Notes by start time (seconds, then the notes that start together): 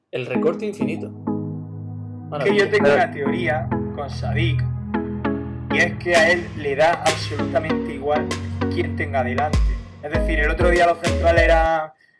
0.35 G#2 D#3 G#3 B3 D#4 G#4
0.81 G#3 B3 D#4 G#4
1.27 G#3 B3 D#4 G#4
2.49 G#3 B3 D#4 G#4
2.80 E2 B2 G#3 B3 E4 G#4
3.26 G#3 B3 E4 G#4
3.71 G#3 B3 E4 G#4
4.94 G#3 B3 E4 G#4
5.25 C#2 G#2 E3 G#3 C#4 E4 G#4
5.70 G#3 C#4 E4 G#4
6.16 G#3 C#4 E4 G#4, snare, clap
6.93 cross-stick
7.08 snare, clap
7.39 G#3 C#4 E4 G#4
7.70 F#2 C#3 A#3 C#4 F#4 A#4
8.15 A#3 C#4 F#4 A#4
8.31 snare
8.61 A#3 C#4 F#4 A#4
9.38 cross-stick
9.53 kick, snare
10.14 G#1 G#3 B3 D#4 G#4 D#5
10.60 G#1 G#3 B3 D#4 G#4 B4
10.76 snare
11.06 D#2 G#3 B3 D#4 G#4 C#5, snare, clap
11.37 G#1 D#5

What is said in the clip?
El recorte infinito. Que yo tengo una teoría con Sadik, y es que a él le da absolutamente igual quién tenga delante. Es decir, el otro día los centrales eran